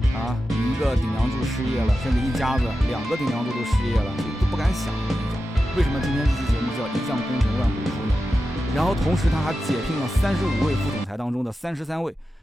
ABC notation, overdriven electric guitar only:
X:1
M:4/4
L:1/8
Q:1/4=130
K:Gmix
V:1 name="Overdriven electric guitar" clef=bass
C, A,, A,, E,2 A,, C, A,, | z8 | z8 | [E,,B,,E,] [E,,B,,E,] [E,,B,,E,] [E,,B,,E,] [D,A,D] [D,A,D] [D,A,D] [D,A,D] |
[G,,D,G,] [G,,D,G,] [G,,D,G,] [G,,D,G,] [E,,B,,E,] [E,,B,,E,] [E,,B,,E,] [E,,B,,E,] | [G,,D,G,]4 [G,,D,G,]4 |]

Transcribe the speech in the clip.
啊，一个顶梁柱失业了，甚至一家子两个顶梁柱都失业了，所以都不敢想。我跟你讲，为什么今天这期节目叫一将功成万骨枯呢？然后同时他还解聘了三十五位副总裁当中的三十三位，